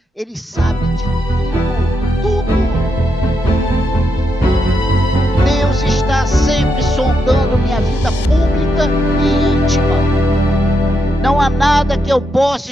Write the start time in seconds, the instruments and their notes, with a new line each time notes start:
0.57 sub bass E1, double bass section E1, cello section E2, analog synth bass E2, french horn section G3 B3, ambient pad G3 B3 E4 B4, viola section B3 E4, violin section G4 B4 B5, taiko
0.81 double bass section E1, cello section E2, analog synth bass E3, viola section B3
1.05 double bass section E1, cello section E2, analog synth bass E2, viola section G3 B3
1.29 double bass section E1, cello section E2, analog synth bass E2, viola section B3
1.53 double bass section E1, cello section E2, analog synth bass E2, french horn section G3 B3, viola section B3 E4, violin section A5
1.77 double bass section E1, cello section E2, analog synth bass E2, viola section B3
2.01 double bass section E1, cello section E2, analog synth bass E2, viola section G3 B3, violin section G5
2.26 analog synth bass E2
2.49 double bass section E1, cello section E2, analog synth bass E2, viola section A3 E4, french horn section A3 C4, ambient pad A3 C4 A4, violin section A4 C5 E5, taiko
2.73 double bass section E1, cello section E2, analog synth bass E3, viola section A3 C4
2.97 double bass section E1, cello section E2, analog synth bass E2, viola section A3
3.21 double bass section E1, analog synth bass E2, cello section E2, viola section A3 C4
3.45 double bass section E1, analog synth bass E2, cello section E2, viola section A3 E4, french horn section A3 C4, violin section A5, taiko
3.69 double bass section E1, cello section E2, analog synth bass E2, viola section A3 C4
3.93 double bass section E1, cello section E2, analog synth bass E2, viola section A3
4.17 analog synth bass E2
4.41 double bass section F#1, sub bass F#1, cello section F#2, analog synth bass F#2, viola section F#3 F#4, french horn section A3 C4, ambient pad F#4, violin section B5, taiko
4.65 double bass section F#1, cello section F#2, analog synth bass F#3, viola section F#3 C4
4.89 double bass section F#1, cello section F#2, analog synth bass F#2, viola section F#3 A3
5.13 double bass section F#1, cello section F#2, analog synth bass F#2, viola section F#3 C4
5.37 double bass section F#1, cello section F#2, analog synth bass F#2, viola section F#3 F#4, french horn section A3 C4, violin section A5, taiko
5.62 double bass section F#1, cello section F#2, analog synth bass F#2, viola section F#3 C4
5.85 double bass section F#1, analog synth bass F#2, cello section F#2, viola section F#3 A3
6.09 analog synth bass F#2
6.33 sub bass D1, double bass section D2, cello section D2, analog synth bass D2, viola section F#3 F#4, french horn section A3 D4, ambient pad D4, violin section A4 D5 F#5, taiko, reverse cymbal
6.57 cello section D2, double bass section D2, analog synth bass D3, viola section F#3 D4
6.81 cello section D2, analog synth bass D2, double bass section D2, viola section F#3 A3, taiko low-mid
7.05 cello section D2, double bass section D2, analog synth bass D2, viola section F#3 D4
7.29 double bass section E1, sub bass E1, cello section E2, analog synth bass E2, ambient pad G3 G4 B4, viola section G3 D4, french horn section G3 D4, violin section G4 B4 E5, taiko
7.53 double bass section E1, cello section E2, analog synth bass E2, viola section G3 B3, taiko low-mid
7.77 double bass section E1, cello section E2, analog synth bass E2, viola section G3, taiko low-mid
8.02 analog synth bass E2, taiko low-mid
8.25 sub bass E1, double bass section E1, cello section E2, viola section G3 D4, ambient pad G3 D4 G4 B4, french horn section G3 D4, violin section G4 B4 E5, taiko, impact